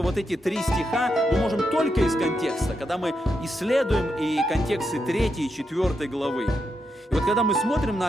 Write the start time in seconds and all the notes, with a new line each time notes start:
0.03 F#2, kick
0.45 C#4
0.56 E4
0.68 F#2 A5, kick
0.93 F#5
1.09 A#4
1.16 E5
1.31 F#2, kick
1.35 C#5
1.59 A4
1.79 F#4
1.96 F#2 A#3, kick
2.01 E4
2.22 F#4
2.36 C#4
2.49 E4
2.59 F#2, kick
3.02 E4
3.26 F#2, kick
3.68 A#4
3.91 F#2 A5, kick
4.37 A5
4.55 A#2, kick
4.80 A#5
4.95 B2
5.19 C#3, kick
5.59 F4
5.82 C#3, kick
6.24 B4
6.48 C#3, kick
7.12 C#3 F4 B5, kick
7.53 B4 A5
7.75 C#3, kick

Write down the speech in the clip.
вот эти три стиха, мы можем только из контекста, когда мы исследуем и контексты третьей и четвертой главы. И вот когда мы смотрим на